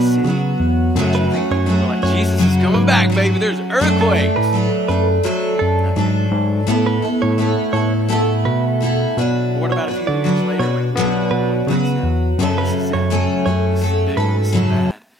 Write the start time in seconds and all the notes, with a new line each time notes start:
Already playing: B2 F#3 B3 D4 F#4
0.24 C#3 F#3 B3 F#4
0.60 E2
0.95 F#2 C#3 F#3 A3 C#4 F#4
1.15 B4
1.32 F#3 A3 C#4 F#4
1.51 F#2 C#5
1.66 F#3 A3 C#4 F#4
2.02 F#2 F#3 A3 C#4 F#4 C#5
2.38 F#2 C#3 F#3 C#4 F#4
2.74 G#2 B4
3.10 F#3 C#4 F#4
3.80 F#2 F#3 A3 D4 A4
4.01 A4
4.16 A3 D4 A4
4.36 A2 B4
4.53 F#3 A3 D4 A4
4.88 F#2 A3 D4 A4 B4
5.23 F#3 A3 D4 A4
5.59 F#2 A4
5.96 G#2 F#3 D4 A4
6.32 G#2
6.67 A2 A3 B3 E4 A4
6.86 B4
7.02 B3 E4 A4
7.22 A2 C#5
7.38 A3 B3 E4 A4
7.73 A2 B3 E4 A4 C#5
8.08 A3 B3 E4 A4
8.45 B2 B4
8.80 A3 B3 E4 A4
9.17 B2 F#3 D4 F#4 B4
9.72 C#5
9.88 D4 F#4 B4
10.07 D3 D5
10.24 F#3 D4 F#4 B4
10.59 B2 D4 F#4 B4 C#5
10.96 B2 F#3 B3 D4 F#4 B4
11.31 B2 B4
11.67 C#3 F#3 F#4
11.71 B4
12.03 E2
12.38 F#2 C#3 F#3 A3 C#4 A4
12.58 B4
12.93 F#2 C#5
13.10 F#2 C#3 F#3 A3 C#4 A4
13.46 F#2 F#3 A3 C#4 A4 C#5
13.81 F#3 A3 C#4 A4
14.17 G#2 F#3 C#4 A4 B4
14.52 F#2 C#3 F#3 C#4 A4